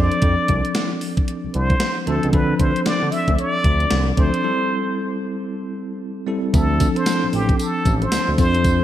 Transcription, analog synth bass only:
0.22 0.35 F2 loud
0.49 0.61 C2 medium
1.44 1.48 C2 soft
1.55 1.75 C2 loud
2.07 2.20 D2 loud
2.24 2.32 C#2 loud
2.33 2.54 D2 loud
2.60 2.72 D2 medium
2.87 2.93 D3 soft
3.02 3.10 D3 medium
3.28 3.36 D2 medium
3.65 3.85 D2 loud
3.92 4.12 C2 loud
4.18 4.30 D2 medium
6.54 6.87 D2 loud
7.23 7.27 A1 soft
7.33 7.54 A1 medium
7.86 8.06 A1 loud
8.12 8.19 D2 soft
8.28 8.36 D2 medium
8.38 8.80 F2 medium

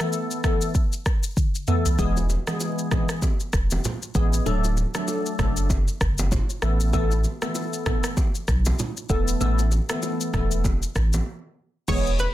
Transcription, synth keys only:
0.00 0.41 E3 medium
0.00 0.41 A3 medium
0.00 0.41 B3 medium
0.00 0.41 A4 medium
0.44 0.73 E3 medium
0.44 0.73 A3 medium
0.44 0.73 B3 medium
0.44 0.73 A4 medium
1.67 1.96 E3 medium
1.67 1.97 A3 medium
1.67 1.97 B3 medium
1.67 1.97 A4 medium
1.99 2.19 E3 medium
1.99 2.20 G#3 medium
1.99 2.20 B3 medium
1.99 2.20 G#4 medium
2.47 2.88 E3 medium
2.47 2.88 G#3 medium
2.47 2.88 B3 medium
2.47 2.89 G#4 medium
2.91 3.20 E3 medium
2.91 3.20 G#3 medium
2.91 3.20 B3 medium
2.91 3.20 G#4 medium
4.15 4.44 E3 medium
4.15 4.44 G#3 medium
4.15 4.44 B3 medium
4.15 4.44 G#4 medium
4.46 4.67 F#3 medium
4.46 4.67 A3 medium
4.46 4.67 D4 medium
4.46 4.67 A4 loud
4.95 5.36 F#3 medium
4.95 5.36 A3 medium
4.95 5.36 D4 medium
4.95 5.36 A4 medium
5.39 5.68 F#3 medium
5.39 5.68 A3 medium
5.39 5.68 D4 medium
5.39 5.68 A4 medium
6.62 6.91 E3 medium
6.62 6.91 A3 medium
6.62 6.91 B3 medium
6.62 6.92 A4 medium
6.93 7.14 E3 medium
6.93 7.14 A3 medium
6.93 7.14 B3 medium
6.93 7.14 A4 loud
7.42 7.83 E3 medium
7.42 7.83 A3 medium
7.42 7.83 B3 medium
7.42 7.83 A4 medium
7.86 8.15 E3 medium
7.86 8.15 A3 medium
7.86 8.15 B3 medium
7.86 8.15 A4 medium
9.09 9.39 E3 medium
9.09 9.39 A3 medium
9.09 9.39 B3 medium
9.09 9.39 A4 medium
9.41 9.62 E3 medium
9.41 9.62 A3 medium
9.41 9.62 B3 medium
9.41 9.62 A4 loud
9.89 10.30 E3 medium
9.89 10.30 A3 medium
9.89 10.31 B3 medium
9.89 10.31 A4 medium
10.33 10.62 E3 medium
10.33 10.62 A3 medium
10.33 10.63 B3 medium
10.33 10.63 A4 medium
11.88 12.09 E3 medium
11.88 12.09 G#3 medium
11.88 12.09 B3 medium
11.88 12.09 G#4 loud

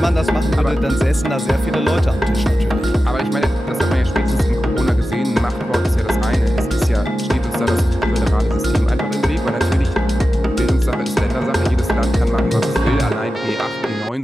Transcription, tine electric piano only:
0.00 1.47 A#3 medium
0.00 1.47 C#4 medium
0.00 1.47 F4 medium
0.00 1.47 G#4 medium
0.00 1.47 C5 medium
1.49 1.84 A#3 medium
1.49 1.84 C#4 medium
1.49 1.84 F4 medium
1.49 1.84 G#4 medium
1.49 1.84 C5 loud
1.87 3.40 A#3 medium
1.87 3.40 C#4 medium
1.87 3.40 F4 medium
1.87 3.40 G#4 medium
1.87 3.40 C5 medium
3.43 3.77 A#3 medium
3.43 3.77 C#4 medium
3.43 3.77 F4 medium
3.43 3.77 G#4 medium
3.43 3.77 C5 loud
3.80 5.34 A#3 medium
3.80 5.34 C#4 medium
3.80 5.34 F4 medium
3.80 5.34 G#4 medium
3.80 5.34 C5 medium
5.37 5.71 A#3 medium
5.37 5.71 C#4 medium
5.37 5.71 F4 medium
5.37 5.71 G#4 medium
5.37 5.71 C5 loud
5.74 7.27 A#3 medium
5.74 7.27 C#4 medium
5.74 7.27 F4 medium
5.74 7.27 G#4 medium
5.74 7.28 C5 medium
7.30 7.64 A#3 medium
7.30 7.64 C#4 medium
7.30 7.64 F4 medium
7.30 7.64 G#4 medium
7.30 7.64 C5 loud
7.67 9.21 A#3 medium
7.67 9.21 C#4 medium
7.67 9.21 F4 medium
7.67 9.21 G#4 medium
7.67 9.21 C5 medium
9.23 9.58 A#3 medium
9.23 9.58 C#4 medium
9.23 9.58 F4 medium
9.23 9.58 G#4 medium
9.23 9.58 C5 loud
9.61 11.15 A#3 medium
9.61 11.15 C#4 medium
9.61 11.15 F4 medium
9.61 11.15 G#4 medium
9.61 11.15 C5 medium
11.17 11.51 A#3 medium
11.17 11.51 C#4 medium
11.17 11.51 F4 medium
11.17 11.51 G#4 medium
11.17 11.51 C5 loud
11.54 12.60 A#3 medium
11.54 12.60 C#4 medium
11.54 12.60 F4 medium
11.54 12.60 G#4 medium
11.54 12.60 C5 medium
12.63 12.84 A#3 medium
12.63 12.84 C#4 medium
12.63 12.84 F4 medium
12.63 12.84 G#4 medium
12.63 12.84 C5 medium
12.87 13.08 A#3 medium
12.87 13.08 C#4 medium
12.87 13.08 F4 medium
12.87 13.08 G#4 medium
12.87 13.08 C#5 medium
13.11 13.45 A#3 medium
13.11 13.45 C#4 medium
13.11 13.45 F4 medium
13.11 13.45 G#4 medium
13.11 13.45 C5 medium
13.48 14.09 A#3 medium
13.48 14.09 C#4 medium
13.48 14.09 F4 medium
13.48 14.09 G#4 medium
13.48 14.09 C5 medium

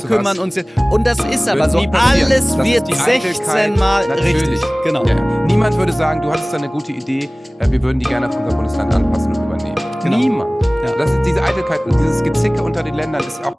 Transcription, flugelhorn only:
2.49 2.93 D#4 medium
2.91 3.33 F4 medium
3.34 3.73 G#4 medium
3.77 4.64 A#4 loud
4.62 5.07 C5 loud
5.06 5.48 A#4 loud
5.48 5.93 G#4 medium
5.92 6.77 F4 medium
9.35 9.79 D#4 medium
9.77 10.20 F4 medium
10.19 10.61 G#4 medium
10.62 11.50 A#4 loud
11.48 11.85 C5 loud
11.85 11.92 C5 medium
11.91 12.33 A#4 loud
12.34 12.73 G#4 medium
12.78 13.53 F4 medium

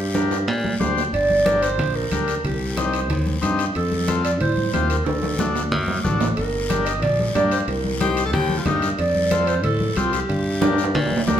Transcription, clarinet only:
0.00 0.81 G4 medium
1.13 1.63 D5 loud
1.62 1.97 C5 loud
1.96 2.44 A#4 medium
2.45 2.79 G4 medium
2.78 3.27 C5 medium
3.76 4.22 A4 loud
4.24 4.32 D5 loud
4.41 4.71 C5 loud
4.74 4.89 C5 loud
4.89 5.07 A#4 medium
5.05 5.55 A4 medium
6.36 6.87 A#4 medium
6.86 7.01 D#5 loud
7.02 7.33 D5 loud
7.35 7.43 D5 loud
7.52 7.59 C5 medium
7.68 8.14 A#4 medium
8.99 9.49 D5 loud
9.47 9.63 C5 loud
9.63 9.99 A4 loud
9.97 10.15 F4 medium
10.13 11.28 G4 medium

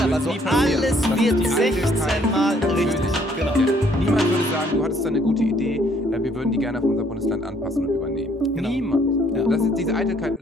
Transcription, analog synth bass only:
0.52 0.87 D2 loud
0.92 1.01 D2 medium
1.31 1.42 D2 medium
1.71 2.05 A1 medium
2.09 2.20 D2 loud
2.62 2.97 D2 loud
3.03 3.12 D2 loud
3.41 3.52 D2 medium
3.82 4.16 A1 medium
4.73 10.36 A1 medium

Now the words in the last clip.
aber so, alles Das wird ist die 16 Eitelkeit. Mal Natürlich. richtig. Genau. Ja, ja. Niemand würde sagen, du hattest da eine gute Idee, äh, wir würden die gerne auf unser Bundesland anpassen und übernehmen. Genau. Niemand. Ja. Das ist diese Eitelkeit,